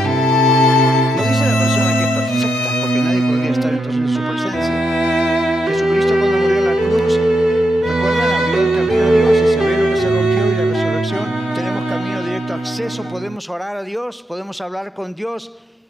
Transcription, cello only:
X:1
M:6/8
L:1/8
Q:3/8=54
K:Em
V:1 name="Cello" clef=bass
C,3 A,,3 | B,,4- B,, z | E,,3 E,,3 | E,,3 E,,3 |
E,,3 A,,3 | B,,3 B,,3 |]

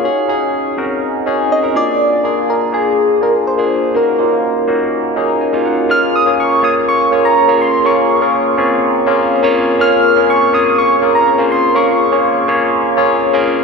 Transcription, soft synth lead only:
X:1
M:4/4
L:1/16
Q:1/4=123
K:Bbm
V:1 name="Soft synth lead"
d8 z4 e2 =d2- | =d4 B2 A4 B2 c4 | B12- B2 z2 | f'2 e'2 d'2 e'2 d'3 b3 c'2 |
d'12 z4 | f'4 d'2 e'2 d'3 b3 c'2 | d'12 z4 |]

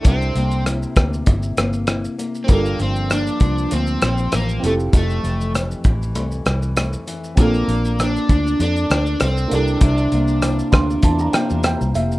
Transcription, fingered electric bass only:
X:1
M:4/4
L:1/16
Q:"Swing 16ths" 1/4=98
K:Cmix
V:1 name="Fingered electric bass" clef=bass
C,,2 C,,4 D,,2 G,,,2 G,,,4 z2 | G,,,2 G,,,4 C,,2 D,,2 B,,,2 A,,,2 F,,,2 | F,,,2 F,,,4 A,,,2 C,,2 C,,4 z2 | B,,,2 B,,,4 D,,2 F,,2 D,,2 C,,2 C,,2 |
C,,2 C,,4 D,,2 E,,2 z E,,2 C,, F,,,2 |]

